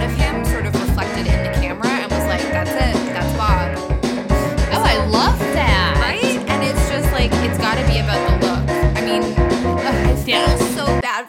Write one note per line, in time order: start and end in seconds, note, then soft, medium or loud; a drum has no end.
0.00 0.16 C#2 medium
0.00 0.10 A#3 loud
0.06 muted overdriven electric guitar stroke medium
0.06 snare soft
0.19 0.33 F#3 medium
0.19 0.39 A#3 medium
0.19 0.33 E4 medium
0.19 0.32 G#4 loud
0.19 kick loud
0.19 snare soft
0.19 closed hi-hat loud
0.19 tambourine medium
0.33 0.45 A#1 medium
0.33 0.46 G#3 medium
0.33 0.46 A#3 medium
0.33 0.46 E4 medium
0.33 muted overdriven electric guitar stroke soft
0.46 0.61 A#3 medium
0.46 0.53 A#3 soft
0.46 0.60 E4 medium
0.46 0.53 E4 soft
0.46 0.61 A#4 medium
0.46 kick medium
0.46 closed hi-hat medium
0.46 tambourine medium
0.61 0.72 F#1 medium
0.61 muted overdriven electric guitar stroke soft
0.73 0.88 F#3 medium
0.73 muted overdriven electric guitar stroke soft
0.73 snare loud
0.73 closed hi-hat medium
0.73 tambourine medium
0.88 1.00 F#2 loud
0.88 muted overdriven electric guitar stroke soft
0.88 kick loud
1.01 1.16 G#3 medium
1.01 1.15 A#3 medium
1.01 1.20 A#3 medium
1.01 1.14 E4 medium
1.01 1.16 E4 medium
1.01 1.15 G#4 medium
1.01 snare soft
1.01 open hi-hat medium
1.01 tambourine medium
1.15 1.27 A#1 loud
1.15 1.21 A#3 soft
1.15 1.21 E4 soft
1.15 muted overdriven electric guitar stroke soft
1.28 1.53 B1 loud
1.28 1.43 B2 medium
1.28 1.43 F#3 medium
1.28 1.54 D#4 medium
1.28 1.54 A4 medium
1.28 1.55 C#5 loud
1.28 kick loud
1.28 closed hi-hat medium
1.28 tambourine medium
1.56 1.70 C#4 medium
1.56 1.71 D#4 medium
1.56 kick medium
1.56 closed hi-hat medium
1.56 tambourine medium
1.70 muted overdriven electric guitar stroke medium
1.70 muted picked electric bass stroke soft
1.83 snare loud
1.83 closed hi-hat medium
1.83 tambourine loud
1.98 muted overdriven electric guitar stroke soft
2.10 2.35 D#2 medium
2.10 2.25 A3 medium
2.10 2.26 C#4 medium
2.10 2.31 D#4 medium
2.10 2.26 D#4 loud
2.10 2.25 A4 loud
2.10 2.25 C#5 medium
2.10 closed hi-hat medium
2.10 tambourine soft
2.25 muted overdriven electric guitar stroke soft
2.25 snare soft
2.25 tambourine soft
2.38 2.53 C#4 medium
2.38 2.57 D#4 medium
2.38 2.53 D#4 medium
2.38 2.52 A4 medium
2.38 2.51 C#5 medium
2.38 snare soft
2.38 closed hi-hat loud
2.38 tambourine medium
2.52 2.64 F#2 medium
2.52 2.66 B2 medium
2.52 2.66 F#3 medium
2.52 muted overdriven electric guitar stroke soft
2.65 2.80 C#4 medium
2.65 2.81 D#4 medium
2.65 2.80 D#4 medium
2.65 2.80 A4 medium
2.65 2.79 C#5 medium
2.65 closed hi-hat medium
2.65 tambourine medium
2.80 2.92 D#2 medium
2.80 muted overdriven electric guitar stroke soft
2.80 kick medium
2.80 snare soft
2.93 3.08 C#4 medium
2.93 3.08 D#4 medium
2.93 muted overdriven electric guitar stroke soft
2.93 snare loud
2.93 closed hi-hat medium
2.93 tambourine medium
3.07 3.21 B2 medium
3.07 3.21 F#3 medium
3.07 3.18 D#4 medium
3.07 3.19 A4 medium
3.07 3.19 C#5 medium
3.19 3.35 C#2 medium
3.19 3.35 C#4 medium
3.19 3.35 D#4 medium
3.19 muted overdriven electric guitar stroke soft
3.19 snare soft
3.19 open hi-hat medium
3.19 tambourine medium
3.35 3.47 D#2 medium
3.35 muted overdriven electric guitar stroke soft
3.47 3.72 E2 loud
3.47 3.63 E3 medium
3.47 3.73 D4 medium
3.47 3.74 G#4 medium
3.47 3.74 C#5 medium
3.47 kick loud
3.47 closed hi-hat medium
3.47 tambourine medium
3.47 low conga medium
3.62 high conga medium
3.75 3.90 D4 medium
3.75 3.90 F#4 medium
3.75 closed hi-hat medium
3.75 tambourine medium
3.75 muted conga soft
3.89 muted picked electric bass stroke soft
3.89 muted overdriven electric guitar stroke soft
3.89 kick medium
3.89 tambourine soft
3.89 high conga medium
4.03 snare loud
4.03 closed hi-hat medium
4.03 tambourine loud
4.03 muted conga soft
4.03 high conga medium
4.17 muted overdriven electric guitar stroke soft
4.17 tambourine soft
4.17 high conga medium
4.29 4.54 B2 medium
4.29 4.45 G#3 medium
4.29 4.45 C#4 medium
4.29 4.49 D4 medium
4.29 4.45 D4 medium
4.29 4.45 F#4 medium
4.29 4.45 G#4 loud
4.29 4.44 C#5 loud
4.29 kick loud
4.29 closed hi-hat medium
4.29 tambourine medium
4.44 muted overdriven electric guitar stroke soft
4.44 snare soft
4.44 tambourine soft
4.44 low conga medium
4.57 4.72 E3 medium
4.57 4.76 D4 loud
4.57 4.72 G#4 medium
4.57 4.71 C#5 loud
4.57 kick loud
4.57 snare soft
4.57 closed hi-hat loud
4.57 tambourine medium
4.57 muted conga soft
4.72 4.84 G#2 loud
4.72 4.85 G#3 medium
4.72 4.85 C#4 medium
4.72 4.84 D4 medium
4.72 4.84 F#4 medium
4.72 muted overdriven electric guitar stroke medium
4.84 5.00 D4 medium
4.84 4.91 D4 soft
4.84 4.91 F#4 soft
4.84 4.99 G#4 medium
4.84 4.99 D5 medium
4.84 kick medium
4.84 closed hi-hat medium
4.84 tambourine soft
4.84 muted conga soft
4.99 5.11 E2 medium
4.99 muted overdriven electric guitar stroke soft
4.99 high conga medium
5.12 5.27 E3 medium
5.12 muted overdriven electric guitar stroke soft
5.12 snare loud
5.12 closed hi-hat loud
5.12 tambourine medium
5.12 muted conga soft
5.27 5.38 E3 loud
5.27 muted overdriven electric guitar stroke soft
5.27 kick loud
5.39 5.54 G#3 medium
5.39 5.54 C#4 medium
5.39 5.53 D4 medium
5.39 5.58 D4 medium
5.39 5.53 F#4 medium
5.39 5.54 G#4 medium
5.39 5.54 C#5 medium
5.39 snare soft
5.39 open hi-hat medium
5.39 tambourine medium
5.39 muted conga soft
5.39 high conga medium
5.39 low conga medium
5.54 5.66 D#2 medium
5.54 5.60 D4 soft
5.54 5.60 F#4 soft
5.54 muted overdriven electric guitar stroke soft
5.67 5.91 E2 loud
5.67 5.82 E3 medium
5.67 5.78 C#4 medium
5.67 5.79 G4 loud
5.67 5.93 C#5 loud
5.67 kick loud
5.67 closed hi-hat medium
5.67 tambourine medium
5.67 muted conga soft
5.67 low conga medium
5.78 5.92 D4 medium
5.78 5.93 G#4 loud
5.78 high conga medium
5.94 6.09 D4 medium
5.94 6.09 F#4 medium
5.94 kick medium
5.94 closed hi-hat medium
5.94 tambourine medium
5.94 muted conga soft
6.08 muted overdriven electric guitar stroke soft
6.08 muted picked electric bass stroke soft
6.08 tambourine soft
6.08 high conga medium
6.21 snare loud
6.21 closed hi-hat loud
6.21 tambourine loud
6.21 muted conga soft
6.21 high conga medium
6.36 muted overdriven electric guitar stroke medium
6.36 high conga medium
6.48 6.73 G#2 loud
6.48 6.64 G#3 medium
6.48 6.64 C#4 medium
6.48 6.67 D4 medium
6.48 6.64 D4 medium
6.48 6.64 F#4 loud
6.48 6.63 G#4 medium
6.48 6.62 C#5 medium
6.48 closed hi-hat medium
6.48 tambourine soft
6.63 muted overdriven electric guitar stroke medium
6.63 snare soft
6.63 tambourine soft
6.63 low conga medium
6.75 6.90 E3 loud
6.75 6.94 D4 medium
6.75 6.91 D4 medium
6.75 6.91 F#4 medium
6.75 6.91 G#4 medium
6.75 6.90 C#5 medium
6.75 kick loud
6.75 snare soft
6.75 closed hi-hat loud
6.75 tambourine medium
6.90 7.02 B2 medium
6.90 7.04 E3 medium
6.90 muted overdriven electric guitar stroke soft
7.03 7.18 D4 medium
7.03 7.19 D4 medium
7.03 7.19 F#4 medium
7.03 7.18 G#4 medium
7.03 7.16 C#5 medium
7.03 kick medium
7.03 closed hi-hat medium
7.03 tambourine medium
7.03 muted conga soft
7.17 7.30 G#2 medium
7.17 muted overdriven electric guitar stroke soft
7.17 kick medium
7.17 snare soft
7.17 high conga medium
7.30 7.44 E2 medium
7.30 7.49 D4 medium
7.30 7.46 D4 medium
7.30 7.46 F#4 medium
7.30 7.50 G#4 loud
7.30 7.50 C#5 loud
7.30 snare loud
7.30 closed hi-hat medium
7.30 tambourine loud
7.46 7.57 F#2 medium
7.46 7.59 E3 medium
7.58 7.73 D4 medium
7.58 7.74 F#4 medium
7.58 muted overdriven electric guitar stroke soft
7.58 snare soft
7.58 open hi-hat medium
7.58 tambourine medium
7.58 high conga medium
7.58 low conga medium
7.73 7.84 D2 medium
7.73 7.87 D4 soft
7.73 7.86 G#4 soft
7.73 7.86 C#5 medium
7.86 8.11 C#2 loud
7.86 8.01 C#3 medium
7.86 8.01 G#3 medium
7.86 kick loud
7.86 crash medium
7.86 tambourine medium
8.12 8.28 B3 medium
8.12 8.31 D#4 medium
8.12 8.27 D#4 medium
8.12 8.32 F4 medium
8.12 8.27 F4 medium
8.12 8.32 C#5 medium
8.12 closed hi-hat medium
8.12 tambourine medium
8.28 8.40 B1 medium
8.28 8.33 D#4 soft
8.28 8.33 F4 soft
8.28 kick medium
8.40 8.47 D#4 soft
8.40 8.47 F4 soft
8.40 muted overdriven electric guitar stroke soft
8.40 snare loud
8.40 closed hi-hat medium
8.40 tambourine loud
8.55 8.67 C#2 medium
8.55 8.68 C#3 medium
8.55 8.68 G#3 medium
8.68 8.82 B3 medium
8.68 8.83 D#4 medium
8.68 8.83 F4 medium
8.68 8.82 B4 medium
8.68 closed hi-hat medium
8.68 tambourine soft
8.83 8.94 C#2 medium
8.83 muted overdriven electric guitar stroke soft
8.83 kick loud
8.83 snare soft
8.83 tambourine soft
8.95 9.14 D#4 medium
8.95 9.14 F4 loud
8.95 9.15 B4 loud
8.95 snare soft
8.95 closed hi-hat loud
8.95 tambourine medium
9.10 9.23 B3 medium
9.10 9.23 D#4 medium
9.10 9.23 F4 medium
9.21 9.37 C#3 medium
9.21 9.37 G#3 medium
9.21 muted overdriven electric guitar stroke soft
9.21 muted picked electric bass stroke medium
9.21 closed hi-hat medium
9.21 tambourine medium
9.36 9.49 E2 medium
9.36 9.50 B3 medium
9.36 9.50 D#4 medium
9.36 9.48 D#4 medium
9.36 9.50 F4 medium
9.36 9.49 F4 medium
9.36 9.50 B4 medium
9.36 kick medium
9.36 snare soft
9.36 tambourine soft
9.49 muted overdriven electric guitar stroke soft
9.49 muted picked electric bass stroke soft
9.49 snare loud
9.49 closed hi-hat medium
9.49 tambourine medium
9.64 9.76 F2 medium
9.64 9.78 B3 medium
9.64 9.78 D#4 medium
9.64 9.78 F4 medium
9.64 muted overdriven electric guitar stroke soft
9.77 9.91 D#4 medium
9.77 9.91 F4 medium
9.77 9.91 C#5 medium
9.77 snare soft
9.77 open hi-hat medium
9.77 tambourine medium
9.91 10.05 C2 medium
9.91 10.04 C#3 medium
9.91 10.04 G#3 medium
9.91 10.05 D#4 soft
9.91 10.05 F4 medium
9.91 10.05 B4 medium
10.04 10.18 C#2 loud
10.04 10.20 C#3 medium
10.04 10.20 G#3 medium
10.04 kick loud
10.04 closed hi-hat medium
10.04 tambourine medium
10.32 10.47 B3 medium
10.32 10.50 D#4 medium
10.32 10.46 D#4 medium
10.32 10.51 F4 medium
10.32 10.46 F4 loud
10.32 10.51 B4 medium
10.32 closed hi-hat medium
10.32 tambourine medium
10.47 10.58 B1 medium
10.47 10.52 D#4 soft
10.47 10.52 F4 soft
10.47 kick medium
10.47 tambourine soft
10.59 10.66 D#4 soft
10.59 10.66 F4 soft
10.59 muted overdriven electric guitar stroke soft
10.59 snare loud
10.59 closed hi-hat medium
10.59 tambourine loud
10.75 10.87 C#3 medium
10.75 10.87 G#3 medium
10.75 tambourine soft
10.86 11.01 C#2 loud
10.86 11.01 B3 medium
10.86 11.01 D#4 medium
10.86 11.01 F4 medium
10.86 11.00 B4 medium
10.86 closed hi-hat medium
10.86 tambourine soft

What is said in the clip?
of him sort of reflected in the camera and was like, that's it. That's Bob. Oh, so, I love that. Right? And it's just like, it's got to be about the look. I mean, uh, I feel yeah. so bad